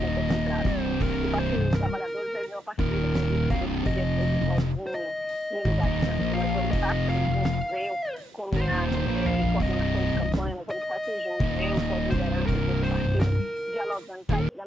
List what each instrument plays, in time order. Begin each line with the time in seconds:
Already playing: fingered electric bass D#1, distorted electric guitar D#2 A#2 D#3, lead electric guitar D#5
0.29 snare, open hi-hat
0.64 fingered electric bass C1, distorted electric guitar C2 G2 C3, lead electric guitar C5, kick, open hi-hat
1.01 fingered electric bass C1, distorted electric guitar C2 G2 C3, lead electric guitar A#4, kick, open hi-hat
1.36 lead electric guitar C5, open hi-hat
1.55 fingered electric bass C1, distorted electric guitar C2 G2
1.71 snare, open hi-hat
1.75 lead electric guitar A#4
2.08 open hi-hat
2.43 open hi-hat
2.78 fingered electric bass D#1, distorted electric guitar D#2 A#2 D#3, lead electric guitar A#4, kick, open hi-hat
3.14 snare, open hi-hat
3.50 fingered electric bass C1, distorted electric guitar C2 G2 C3, lead electric guitar F5, kick, open hi-hat
3.85 fingered electric bass F1, distorted electric guitar F2 C3 F3, lead electric guitar D#5, kick, open hi-hat
4.21 open hi-hat
4.41 fingered electric bass F1, distorted electric guitar F2 C3
4.57 snare, open hi-hat
4.87 lead electric guitar C5
4.93 lead electric guitar D#5, open hi-hat
5.29 open hi-hat
5.65 fingered electric bass G#1, distorted electric guitar G#2 D#3, kick, open hi-hat
5.83 fingered electric bass D#1, distorted electric guitar D#2 A#2 D#3, kick
6.01 snare, open hi-hat
6.18 fingered electric bass A#1, distorted electric guitar A#2 F3 A#3
6.34 lead electric guitar F5, open hi-hat
6.71 fingered electric bass F1, distorted electric guitar F2 C3 F3, lead electric guitar D#5, kick, open hi-hat
7.09 lead electric guitar F5, open hi-hat
7.25 fingered electric bass F1, distorted electric guitar F2 C3
7.44 lead electric guitar F5, snare, open hi-hat
7.80 open hi-hat
8.16 open hi-hat
8.52 fingered electric bass G#1, distorted electric guitar G#2 D#3, kick, open hi-hat
8.56 lead electric guitar C5
8.70 fingered electric bass D#1, distorted electric guitar D#2 A#2 D#3
8.91 snare
9.06 fingered electric bass A#1, distorted electric guitar A#2 F3 A#3
9.25 lead electric guitar F5, mid tom
9.43 floor tom
9.60 fingered electric bass C1, distorted electric guitar C2 G2 C3, lead electric guitar D#5, kick, open hi-hat
9.97 open hi-hat
10.13 fingered electric bass C1, distorted electric guitar C2 G2
10.32 snare, open hi-hat
10.69 lead electric guitar D#5, open hi-hat
11.03 open hi-hat
11.40 fingered electric bass D#1, distorted electric guitar D#2 A#2 D#3, kick, open hi-hat
11.76 snare, open hi-hat
12.10 fingered electric bass C1, distorted electric guitar C2 G2 C3, lead electric guitar C5, kick, open hi-hat
12.46 fingered electric bass C1, distorted electric guitar C2 G2 C3, lead electric guitar A#4, kick, open hi-hat
12.84 lead electric guitar C5, open hi-hat
13.03 fingered electric bass C1, distorted electric guitar C2 G2
13.20 lead electric guitar A#4, snare, open hi-hat
13.57 open hi-hat
13.92 open hi-hat
14.29 fingered electric bass D#1, distorted electric guitar D#2 A#2 D#3, lead electric guitar A#4, kick, open hi-hat